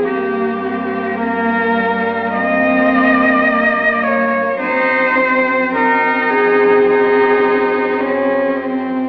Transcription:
0, 0, Header, 1, 5, 480
1, 0, Start_track
1, 0, Key_signature, -4, "major"
1, 0, Tempo, 1119403
1, 15, Time_signature, 4, 2, 24, 8
1, 495, Tempo, 1185771
1, 975, Tempo, 1132075
1, 3837, End_track
2, 0, Start_track
2, 0, Title_t, "Cello"
2, 0, Program_c, 0, 42
2, 21, Note_on_c, 0, 67, 61
2, 500, Note_on_c, 0, 70, 77
2, 506, Note_off_c, 0, 67, 0
2, 972, Note_off_c, 0, 70, 0
2, 974, Note_on_c, 0, 75, 76
2, 1694, Note_on_c, 0, 73, 66
2, 1701, Note_off_c, 0, 75, 0
2, 1929, Note_off_c, 0, 73, 0
2, 1932, Note_on_c, 0, 72, 84
2, 2406, Note_off_c, 0, 72, 0
2, 2419, Note_on_c, 0, 70, 70
2, 2654, Note_on_c, 0, 68, 73
2, 2660, Note_off_c, 0, 70, 0
2, 3615, Note_off_c, 0, 68, 0
2, 3837, End_track
3, 0, Start_track
3, 0, Title_t, "Cello"
3, 0, Program_c, 1, 42
3, 24, Note_on_c, 1, 58, 55
3, 252, Note_off_c, 1, 58, 0
3, 260, Note_on_c, 1, 60, 53
3, 504, Note_on_c, 1, 58, 57
3, 510, Note_off_c, 1, 60, 0
3, 744, Note_on_c, 1, 55, 54
3, 750, Note_off_c, 1, 58, 0
3, 981, Note_on_c, 1, 60, 70
3, 988, Note_off_c, 1, 55, 0
3, 1466, Note_on_c, 1, 58, 54
3, 1472, Note_off_c, 1, 60, 0
3, 1935, Note_off_c, 1, 58, 0
3, 1937, Note_on_c, 1, 63, 58
3, 2174, Note_on_c, 1, 60, 53
3, 2180, Note_off_c, 1, 63, 0
3, 2419, Note_on_c, 1, 63, 61
3, 2425, Note_off_c, 1, 60, 0
3, 2890, Note_off_c, 1, 63, 0
3, 2893, Note_on_c, 1, 63, 57
3, 3374, Note_on_c, 1, 61, 55
3, 3380, Note_off_c, 1, 63, 0
3, 3613, Note_on_c, 1, 60, 51
3, 3619, Note_off_c, 1, 61, 0
3, 3837, Note_off_c, 1, 60, 0
3, 3837, End_track
4, 0, Start_track
4, 0, Title_t, "Cello"
4, 0, Program_c, 2, 42
4, 19, Note_on_c, 2, 58, 54
4, 1920, Note_off_c, 2, 58, 0
4, 1938, Note_on_c, 2, 60, 50
4, 3837, Note_off_c, 2, 60, 0
4, 3837, End_track
5, 0, Start_track
5, 0, Title_t, "Cello"
5, 0, Program_c, 3, 42
5, 12, Note_on_c, 3, 43, 49
5, 1933, Note_off_c, 3, 43, 0
5, 1937, Note_on_c, 3, 42, 50
5, 3837, Note_off_c, 3, 42, 0
5, 3837, End_track
0, 0, End_of_file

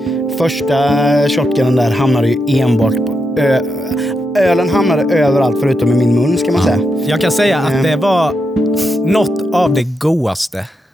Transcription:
0, 0, Header, 1, 2, 480
1, 0, Start_track
1, 0, Key_signature, 0, "minor"
1, 0, Tempo, 547945
1, 785, Time_signature, 7, 3, 24, 8
1, 8585, End_track
2, 0, Start_track
2, 0, Title_t, "Handpan"
2, 0, Program_c, 0, 114
2, 0, Note_on_c, 0, 57, 63
2, 55, Note_on_c, 0, 60, 64
2, 530, Note_on_c, 0, 69, 62
2, 540, Note_off_c, 0, 60, 0
2, 751, Note_off_c, 0, 57, 0
2, 776, Note_on_c, 0, 62, 70
2, 778, Note_off_c, 0, 69, 0
2, 786, Note_on_c, 0, 57, 62
2, 1261, Note_off_c, 0, 62, 0
2, 1263, Note_on_c, 0, 67, 64
2, 1744, Note_off_c, 0, 67, 0
2, 1744, Note_on_c, 0, 62, 64
2, 2225, Note_off_c, 0, 62, 0
2, 2225, Note_on_c, 0, 69, 61
2, 2433, Note_off_c, 0, 57, 0
2, 2465, Note_off_c, 0, 69, 0
2, 2467, Note_on_c, 0, 60, 71
2, 2474, Note_on_c, 0, 57, 68
2, 2947, Note_off_c, 0, 60, 0
2, 2947, Note_on_c, 0, 69, 68
2, 3425, Note_on_c, 0, 60, 66
2, 3427, Note_off_c, 0, 69, 0
2, 3901, Note_on_c, 0, 69, 68
2, 3907, Note_off_c, 0, 60, 0
2, 4118, Note_off_c, 0, 57, 0
2, 4139, Note_on_c, 0, 62, 72
2, 4142, Note_on_c, 0, 57, 62
2, 4144, Note_off_c, 0, 69, 0
2, 4620, Note_on_c, 0, 67, 65
2, 4624, Note_off_c, 0, 62, 0
2, 5092, Note_on_c, 0, 62, 65
2, 5104, Note_off_c, 0, 67, 0
2, 5575, Note_on_c, 0, 69, 57
2, 5580, Note_off_c, 0, 62, 0
2, 5792, Note_off_c, 0, 57, 0
2, 5818, Note_on_c, 0, 60, 69
2, 5820, Note_on_c, 0, 57, 64
2, 5822, Note_off_c, 0, 69, 0
2, 6301, Note_on_c, 0, 69, 62
2, 6303, Note_off_c, 0, 60, 0
2, 6781, Note_on_c, 0, 60, 62
2, 6784, Note_off_c, 0, 69, 0
2, 7264, Note_off_c, 0, 60, 0
2, 7266, Note_on_c, 0, 69, 63
2, 7469, Note_off_c, 0, 57, 0
2, 7501, Note_on_c, 0, 57, 68
2, 7505, Note_on_c, 0, 62, 68
2, 7506, Note_off_c, 0, 69, 0
2, 7984, Note_off_c, 0, 62, 0
2, 7984, Note_on_c, 0, 67, 60
2, 8461, Note_on_c, 0, 62, 67
2, 8463, Note_off_c, 0, 67, 0
2, 8585, Note_off_c, 0, 57, 0
2, 8585, Note_off_c, 0, 62, 0
2, 8585, End_track
0, 0, End_of_file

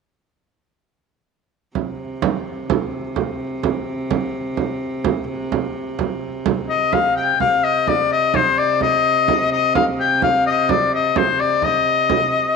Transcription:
0, 0, Header, 1, 4, 480
1, 0, Start_track
1, 0, Key_signature, -3, "minor"
1, 0, Tempo, 469851
1, 1797, Time_signature, 6, 3, 24, 8
1, 12824, End_track
2, 0, Start_track
2, 0, Title_t, "Shawm"
2, 0, Program_c, 0, 111
2, 6839, Note_on_c, 0, 75, 76
2, 7081, Note_on_c, 0, 77, 85
2, 7096, Note_off_c, 0, 75, 0
2, 7313, Note_off_c, 0, 77, 0
2, 7319, Note_on_c, 0, 79, 75
2, 7544, Note_off_c, 0, 79, 0
2, 7566, Note_on_c, 0, 77, 87
2, 7806, Note_on_c, 0, 75, 80
2, 7821, Note_off_c, 0, 77, 0
2, 8054, Note_on_c, 0, 74, 83
2, 8069, Note_off_c, 0, 75, 0
2, 8288, Note_off_c, 0, 74, 0
2, 8297, Note_on_c, 0, 75, 84
2, 8534, Note_on_c, 0, 72, 83
2, 8549, Note_off_c, 0, 75, 0
2, 8767, Note_on_c, 0, 74, 77
2, 8782, Note_off_c, 0, 72, 0
2, 9004, Note_off_c, 0, 74, 0
2, 9016, Note_on_c, 0, 75, 83
2, 9688, Note_off_c, 0, 75, 0
2, 9726, Note_on_c, 0, 75, 84
2, 9947, Note_off_c, 0, 75, 0
2, 9965, Note_on_c, 0, 77, 79
2, 10072, Note_off_c, 0, 77, 0
2, 10215, Note_on_c, 0, 79, 94
2, 10431, Note_off_c, 0, 79, 0
2, 10451, Note_on_c, 0, 77, 88
2, 10669, Note_off_c, 0, 77, 0
2, 10695, Note_on_c, 0, 75, 79
2, 10928, Note_on_c, 0, 74, 82
2, 10944, Note_off_c, 0, 75, 0
2, 11164, Note_off_c, 0, 74, 0
2, 11178, Note_on_c, 0, 75, 79
2, 11415, Note_on_c, 0, 72, 79
2, 11431, Note_off_c, 0, 75, 0
2, 11647, Note_on_c, 0, 74, 78
2, 11662, Note_off_c, 0, 72, 0
2, 11898, Note_on_c, 0, 75, 85
2, 11913, Note_off_c, 0, 74, 0
2, 12824, Note_off_c, 0, 75, 0
2, 12824, End_track
3, 0, Start_track
3, 0, Title_t, "Viola da gamba"
3, 0, Program_c, 1, 42
3, 1801, Note_on_c, 1, 48, 57
3, 7559, Note_off_c, 1, 48, 0
3, 7565, Note_on_c, 1, 48, 61
3, 12824, Note_off_c, 1, 48, 0
3, 12824, End_track
4, 0, Start_track
4, 0, Title_t, "Frame drum"
4, 1789, Note_on_c, 9, 64, 61
4, 1891, Note_off_c, 9, 64, 0
4, 2270, Note_on_c, 9, 64, 83
4, 2372, Note_off_c, 9, 64, 0
4, 2755, Note_on_c, 9, 64, 85
4, 2857, Note_off_c, 9, 64, 0
4, 3228, Note_on_c, 9, 64, 68
4, 3330, Note_off_c, 9, 64, 0
4, 3713, Note_on_c, 9, 64, 73
4, 3815, Note_off_c, 9, 64, 0
4, 4194, Note_on_c, 9, 64, 75
4, 4296, Note_off_c, 9, 64, 0
4, 4671, Note_on_c, 9, 64, 63
4, 4773, Note_off_c, 9, 64, 0
4, 5154, Note_on_c, 9, 64, 79
4, 5256, Note_off_c, 9, 64, 0
4, 5639, Note_on_c, 9, 64, 73
4, 5741, Note_off_c, 9, 64, 0
4, 6116, Note_on_c, 9, 64, 69
4, 6218, Note_off_c, 9, 64, 0
4, 6596, Note_on_c, 9, 64, 78
4, 6699, Note_off_c, 9, 64, 0
4, 7075, Note_on_c, 9, 64, 70
4, 7177, Note_off_c, 9, 64, 0
4, 7320, Note_on_c, 9, 64, 22
4, 7422, Note_off_c, 9, 64, 0
4, 7562, Note_on_c, 9, 64, 56
4, 7665, Note_off_c, 9, 64, 0
4, 8044, Note_on_c, 9, 64, 65
4, 8146, Note_off_c, 9, 64, 0
4, 8519, Note_on_c, 9, 64, 74
4, 8621, Note_off_c, 9, 64, 0
4, 8766, Note_on_c, 9, 64, 22
4, 8868, Note_off_c, 9, 64, 0
4, 8998, Note_on_c, 9, 64, 59
4, 9100, Note_off_c, 9, 64, 0
4, 9482, Note_on_c, 9, 64, 74
4, 9584, Note_off_c, 9, 64, 0
4, 9963, Note_on_c, 9, 64, 80
4, 10065, Note_off_c, 9, 64, 0
4, 10205, Note_on_c, 9, 64, 26
4, 10307, Note_off_c, 9, 64, 0
4, 10442, Note_on_c, 9, 64, 71
4, 10544, Note_off_c, 9, 64, 0
4, 10921, Note_on_c, 9, 64, 82
4, 11023, Note_off_c, 9, 64, 0
4, 11399, Note_on_c, 9, 64, 79
4, 11501, Note_off_c, 9, 64, 0
4, 11642, Note_on_c, 9, 64, 26
4, 11744, Note_off_c, 9, 64, 0
4, 11871, Note_on_c, 9, 64, 67
4, 11974, Note_off_c, 9, 64, 0
4, 12120, Note_on_c, 9, 64, 23
4, 12222, Note_off_c, 9, 64, 0
4, 12358, Note_on_c, 9, 64, 75
4, 12460, Note_off_c, 9, 64, 0
4, 12824, End_track
0, 0, End_of_file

